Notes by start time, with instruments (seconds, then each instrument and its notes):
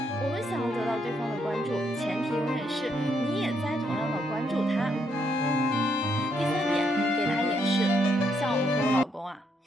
Already playing: cello C3, violin G#5
0.10 cello G#2, viola F4, violin D5
0.42 cello A#2, violin C5
0.58 violin A#4
0.73 cello C3, violin G#4
1.04 cello D3, violin G4
1.20 violin G#4
1.35 cello D#3, viola G4, violin A#4
1.53 violin C5
1.66 cello A#2, violin D5
1.98 cello C3, viola D#4, violin D#5
2.29 cello D3, violin A#4
2.47 violin C5
2.60 cello F3, viola D4, violin D5
2.92 cello D3, viola C4
3.08 cello C3
3.23 cello A#2, viola D4
3.54 cello G#2, viola D#4
3.70 cello A#2
3.85 cello C3, violin C5
4.01 cello D3
4.16 cello D#3
4.47 cello G3, viola C4, violin D#5
4.79 cello D3, viola A#3
4.94 cello D#3
5.09 cello D#3, viola C4, violin C5 G#5
5.40 cello D3
5.56 cello C3
5.71 cello A#2, viola D4, violin G5
6.02 cello G#2, viola D#4
6.17 cello C3
6.32 cello D3, viola F4, violin D5 F5
6.49 cello D#3
6.64 cello F3, viola D4
6.95 cello G#3, violin F5
7.26 cello D#3
7.41 cello F3
7.57 cello G3, viola B3, violin D5 G5
7.89 violin F5
8.04 violin D#5
8.19 cello B2, violin D5
8.49 cello D3, violin C5
8.68 violin D5
8.80 cello C3, viola C4, violin C5 D#5
8.98 violin F5